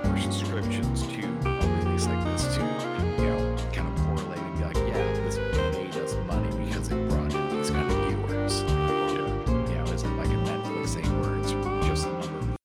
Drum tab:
HH |xxxxxxxx|xxxxxxxx|xxxxxxxx|xxxxxxxx|
SD |--r--r--|r---r-r-|--r--r--|r---r-r-|
BD |o--oo--o|o--oo--o|o--oo--o|o--oo--o|

HH |xxxxxxxx|xxxxxxxx|xxxxxxxx|xxxxxxxx|
SD |--r--r--|r---r-r-|--r--r--|r---r-r-|
BD |o--oo--o|o--oo--o|o--oo--o|o--oo--o|